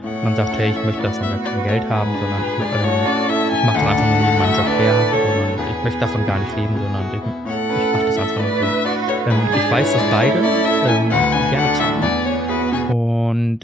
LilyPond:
<<
  \new Staff \with { instrumentName = "Violin" } { \time 4/4 \key a \major \tempo 4 = 130 fis''4. e''8 d''8 e''8 d''8 cis''8 | b'4. d''8 cis''8 d''8 e''8 gis''8 | fis''4. e''8 d''4 cis''4 | b'2. r4 |
fis''4. e''8 d''8 e''8 d''8 cis''8 | b'8 d''8 cis''8 d''8 cis''8 d''8 e''8 gis''8 | fis''8 gis''8 fis''8 e''8 d''8 cis''8 b'8 gis'8 | }
  \new Staff \with { instrumentName = "Violin" } { \time 4/4 \key a \major cis''2 b'4 b'8 a'8 | gis'2 a'4 a'4 | a'2 a'2 | gis'4 gis'8 fis'8 e'8 gis'8 fis'8 e'8 |
cis''8 b'8 a'8 a'8 b'2 | gis'4 gis'4 a'2 | b'4 a'4 gis'4 fis'4 | }
  \new Staff \with { instrumentName = "Cello" } { \time 4/4 \key a \major a'2 fis'2 | gis'2 fis'4 e'4 | d'4 fis'4 b'4 a'4 | gis'2.~ gis'8 r8 |
a'2 b'4 fis'4 | gis'4 e'2. | fis'4 d'4 b2 | }
  \new Staff \with { instrumentName = "Grand piano" } { \time 4/4 \key a \major a,8 a8 <cis' e'>8 e8 a,8 b8 <fis' b'>8 a8 | gis,8 d'8 <eis' b'>8 gis8 a,8 cis'8 <e' a'>8 e8 | d,8 d'8 <fis' a'>8 a,8 d'8 a,8 <fis' a'>8 d'8 | e,8 b8 <e' gis'>8 b,8 b8 b,8 <e' gis'>8 b8 |
a,8 cis'8 <e' a'>8 e8 a,8 d'8 <fis' b'>8 a8 | gis,8 d'8 <eis' b'>8 gis8 a,8 cis'8 <e' a'>8 e8 | d,8 d'8 <fis' a'>8 a,8 e,8 b8 <e' gis'>8 b,8 | }
>>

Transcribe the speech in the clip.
man sagt, hey, ich möchte davon gar kein Geld haben, sondern ich, ähm, ich mache das einfach nur neben meinem Job her, sondern ich, ich möchte davon gar nicht leben, sondern ich, ich mache das einfach nur so. Ähm, ich weiß, dass beide ähm, gerne zocken und